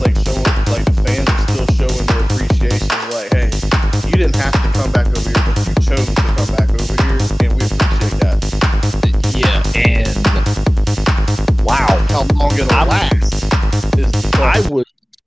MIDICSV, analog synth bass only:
0, 0, Header, 1, 2, 480
1, 0, Start_track
1, 0, Tempo, 408163
1, 62, Time_signature, 4, 2, 24, 8
1, 17271, End_track
2, 0, Start_track
2, 0, Title_t, "Analog synth bass"
2, 0, Program_c, 0, 38
2, 181, Note_on_c, 0, 32, 91
2, 262, Note_off_c, 0, 32, 0
2, 301, Note_on_c, 0, 32, 100
2, 382, Note_off_c, 0, 32, 0
2, 421, Note_on_c, 0, 32, 90
2, 503, Note_off_c, 0, 32, 0
2, 662, Note_on_c, 0, 32, 84
2, 743, Note_off_c, 0, 32, 0
2, 781, Note_on_c, 0, 44, 103
2, 862, Note_off_c, 0, 44, 0
2, 901, Note_on_c, 0, 32, 91
2, 982, Note_off_c, 0, 32, 0
2, 1141, Note_on_c, 0, 32, 91
2, 1222, Note_off_c, 0, 32, 0
2, 1261, Note_on_c, 0, 44, 104
2, 1342, Note_off_c, 0, 44, 0
2, 1381, Note_on_c, 0, 32, 92
2, 1462, Note_off_c, 0, 32, 0
2, 1621, Note_on_c, 0, 32, 92
2, 1702, Note_off_c, 0, 32, 0
2, 1741, Note_on_c, 0, 44, 103
2, 1822, Note_off_c, 0, 44, 0
2, 1861, Note_on_c, 0, 32, 93
2, 1942, Note_off_c, 0, 32, 0
2, 2101, Note_on_c, 0, 32, 92
2, 2182, Note_off_c, 0, 32, 0
2, 2221, Note_on_c, 0, 32, 101
2, 2302, Note_off_c, 0, 32, 0
2, 2341, Note_on_c, 0, 32, 90
2, 2422, Note_off_c, 0, 32, 0
2, 2581, Note_on_c, 0, 32, 88
2, 2662, Note_off_c, 0, 32, 0
2, 2701, Note_on_c, 0, 44, 101
2, 2782, Note_off_c, 0, 44, 0
2, 2822, Note_on_c, 0, 32, 92
2, 2902, Note_off_c, 0, 32, 0
2, 3061, Note_on_c, 0, 32, 91
2, 3142, Note_off_c, 0, 32, 0
2, 3181, Note_on_c, 0, 44, 98
2, 3262, Note_off_c, 0, 44, 0
2, 3301, Note_on_c, 0, 32, 92
2, 3382, Note_off_c, 0, 32, 0
2, 4021, Note_on_c, 0, 32, 88
2, 4102, Note_off_c, 0, 32, 0
2, 4141, Note_on_c, 0, 32, 103
2, 4222, Note_off_c, 0, 32, 0
2, 4261, Note_on_c, 0, 32, 97
2, 4342, Note_off_c, 0, 32, 0
2, 4501, Note_on_c, 0, 32, 86
2, 4582, Note_off_c, 0, 32, 0
2, 4621, Note_on_c, 0, 44, 105
2, 4702, Note_off_c, 0, 44, 0
2, 4741, Note_on_c, 0, 32, 94
2, 4822, Note_off_c, 0, 32, 0
2, 4981, Note_on_c, 0, 32, 88
2, 5062, Note_off_c, 0, 32, 0
2, 5101, Note_on_c, 0, 44, 103
2, 5182, Note_off_c, 0, 44, 0
2, 5221, Note_on_c, 0, 32, 91
2, 5302, Note_off_c, 0, 32, 0
2, 5461, Note_on_c, 0, 32, 92
2, 5542, Note_off_c, 0, 32, 0
2, 5581, Note_on_c, 0, 44, 99
2, 5662, Note_off_c, 0, 44, 0
2, 5701, Note_on_c, 0, 32, 94
2, 5782, Note_off_c, 0, 32, 0
2, 5941, Note_on_c, 0, 32, 92
2, 6022, Note_off_c, 0, 32, 0
2, 6061, Note_on_c, 0, 32, 105
2, 6142, Note_off_c, 0, 32, 0
2, 6181, Note_on_c, 0, 32, 90
2, 6262, Note_off_c, 0, 32, 0
2, 6421, Note_on_c, 0, 32, 88
2, 6502, Note_off_c, 0, 32, 0
2, 6541, Note_on_c, 0, 44, 107
2, 6622, Note_off_c, 0, 44, 0
2, 6661, Note_on_c, 0, 32, 86
2, 6742, Note_off_c, 0, 32, 0
2, 6901, Note_on_c, 0, 32, 96
2, 6982, Note_off_c, 0, 32, 0
2, 7021, Note_on_c, 0, 44, 105
2, 7102, Note_off_c, 0, 44, 0
2, 7142, Note_on_c, 0, 32, 97
2, 7223, Note_off_c, 0, 32, 0
2, 7382, Note_on_c, 0, 32, 93
2, 7463, Note_off_c, 0, 32, 0
2, 7502, Note_on_c, 0, 44, 102
2, 7583, Note_off_c, 0, 44, 0
2, 7622, Note_on_c, 0, 32, 93
2, 7703, Note_off_c, 0, 32, 0
2, 7862, Note_on_c, 0, 32, 87
2, 7943, Note_off_c, 0, 32, 0
2, 7982, Note_on_c, 0, 32, 102
2, 8063, Note_off_c, 0, 32, 0
2, 8102, Note_on_c, 0, 32, 94
2, 8182, Note_off_c, 0, 32, 0
2, 8342, Note_on_c, 0, 32, 89
2, 8423, Note_off_c, 0, 32, 0
2, 8462, Note_on_c, 0, 44, 100
2, 8543, Note_off_c, 0, 44, 0
2, 8582, Note_on_c, 0, 32, 94
2, 8663, Note_off_c, 0, 32, 0
2, 8822, Note_on_c, 0, 32, 94
2, 8903, Note_off_c, 0, 32, 0
2, 8942, Note_on_c, 0, 44, 101
2, 9023, Note_off_c, 0, 44, 0
2, 9062, Note_on_c, 0, 32, 90
2, 9143, Note_off_c, 0, 32, 0
2, 9302, Note_on_c, 0, 32, 94
2, 9383, Note_off_c, 0, 32, 0
2, 9422, Note_on_c, 0, 44, 101
2, 9503, Note_off_c, 0, 44, 0
2, 9542, Note_on_c, 0, 32, 96
2, 9623, Note_off_c, 0, 32, 0
2, 9782, Note_on_c, 0, 32, 84
2, 9863, Note_off_c, 0, 32, 0
2, 9902, Note_on_c, 0, 32, 106
2, 9983, Note_off_c, 0, 32, 0
2, 10022, Note_on_c, 0, 32, 95
2, 10103, Note_off_c, 0, 32, 0
2, 10262, Note_on_c, 0, 32, 86
2, 10343, Note_off_c, 0, 32, 0
2, 10382, Note_on_c, 0, 44, 101
2, 10463, Note_off_c, 0, 44, 0
2, 10502, Note_on_c, 0, 32, 87
2, 10583, Note_off_c, 0, 32, 0
2, 10742, Note_on_c, 0, 32, 89
2, 10823, Note_off_c, 0, 32, 0
2, 10862, Note_on_c, 0, 44, 99
2, 10943, Note_off_c, 0, 44, 0
2, 10982, Note_on_c, 0, 32, 92
2, 11063, Note_off_c, 0, 32, 0
2, 11222, Note_on_c, 0, 32, 89
2, 11303, Note_off_c, 0, 32, 0
2, 11342, Note_on_c, 0, 32, 101
2, 11422, Note_off_c, 0, 32, 0
2, 11462, Note_on_c, 0, 32, 93
2, 11543, Note_off_c, 0, 32, 0
2, 11701, Note_on_c, 0, 32, 92
2, 11782, Note_off_c, 0, 32, 0
2, 11821, Note_on_c, 0, 32, 100
2, 11902, Note_off_c, 0, 32, 0
2, 11941, Note_on_c, 0, 32, 91
2, 12022, Note_off_c, 0, 32, 0
2, 12182, Note_on_c, 0, 32, 90
2, 12263, Note_off_c, 0, 32, 0
2, 12301, Note_on_c, 0, 44, 102
2, 12382, Note_off_c, 0, 44, 0
2, 12422, Note_on_c, 0, 32, 92
2, 12503, Note_off_c, 0, 32, 0
2, 12662, Note_on_c, 0, 32, 89
2, 12743, Note_off_c, 0, 32, 0
2, 12781, Note_on_c, 0, 44, 98
2, 12862, Note_off_c, 0, 44, 0
2, 12901, Note_on_c, 0, 32, 93
2, 12982, Note_off_c, 0, 32, 0
2, 13141, Note_on_c, 0, 32, 95
2, 13222, Note_off_c, 0, 32, 0
2, 13261, Note_on_c, 0, 44, 103
2, 13342, Note_off_c, 0, 44, 0
2, 13381, Note_on_c, 0, 32, 99
2, 13462, Note_off_c, 0, 32, 0
2, 13621, Note_on_c, 0, 32, 86
2, 13703, Note_off_c, 0, 32, 0
2, 13741, Note_on_c, 0, 32, 101
2, 13822, Note_off_c, 0, 32, 0
2, 13861, Note_on_c, 0, 32, 90
2, 13942, Note_off_c, 0, 32, 0
2, 14101, Note_on_c, 0, 32, 84
2, 14182, Note_off_c, 0, 32, 0
2, 14221, Note_on_c, 0, 44, 105
2, 14303, Note_off_c, 0, 44, 0
2, 14341, Note_on_c, 0, 32, 88
2, 14422, Note_off_c, 0, 32, 0
2, 14582, Note_on_c, 0, 32, 94
2, 14662, Note_off_c, 0, 32, 0
2, 14701, Note_on_c, 0, 44, 98
2, 14782, Note_off_c, 0, 44, 0
2, 14821, Note_on_c, 0, 32, 93
2, 14902, Note_off_c, 0, 32, 0
2, 15061, Note_on_c, 0, 32, 89
2, 15142, Note_off_c, 0, 32, 0
2, 15181, Note_on_c, 0, 44, 96
2, 15262, Note_off_c, 0, 44, 0
2, 15301, Note_on_c, 0, 32, 95
2, 15382, Note_off_c, 0, 32, 0
2, 15541, Note_on_c, 0, 32, 89
2, 15622, Note_off_c, 0, 32, 0
2, 15662, Note_on_c, 0, 32, 102
2, 15743, Note_off_c, 0, 32, 0
2, 15782, Note_on_c, 0, 32, 88
2, 15863, Note_off_c, 0, 32, 0
2, 16022, Note_on_c, 0, 32, 88
2, 16103, Note_off_c, 0, 32, 0
2, 16141, Note_on_c, 0, 44, 105
2, 16222, Note_off_c, 0, 44, 0
2, 16262, Note_on_c, 0, 32, 88
2, 16343, Note_off_c, 0, 32, 0
2, 16502, Note_on_c, 0, 32, 92
2, 16583, Note_off_c, 0, 32, 0
2, 16622, Note_on_c, 0, 44, 97
2, 16703, Note_off_c, 0, 44, 0
2, 16742, Note_on_c, 0, 32, 93
2, 16823, Note_off_c, 0, 32, 0
2, 16982, Note_on_c, 0, 32, 92
2, 17063, Note_off_c, 0, 32, 0
2, 17102, Note_on_c, 0, 44, 100
2, 17183, Note_off_c, 0, 44, 0
2, 17222, Note_on_c, 0, 32, 97
2, 17271, Note_off_c, 0, 32, 0
2, 17271, End_track
0, 0, End_of_file